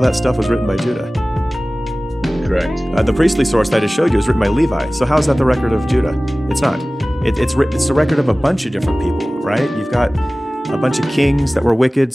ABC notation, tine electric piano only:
X:1
M:4/4
L:1/8
Q:"Swing 16ths" 1/4=82
K:Eblyd
V:1 name="Tine electric piano"
[B,,B,DFc]6 [F,CEGA]2 | [G,B,DFG]6 [_D,_C_DE_FB]2 | [C,CDEG]4- [C,CDEG] [C,CDEF]3 | [B,DEFG]4- [B,DEFG] [E,B,DFG]3 |]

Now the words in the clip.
that stuff was written by Judah. Correct. Uh, the priestly source that I just showed you is written by Levi. So how is that the record of Judah? It's not. Mm-hmm. It, it's it's the record of a bunch of different people, right? You've got a bunch of kings that were wicked.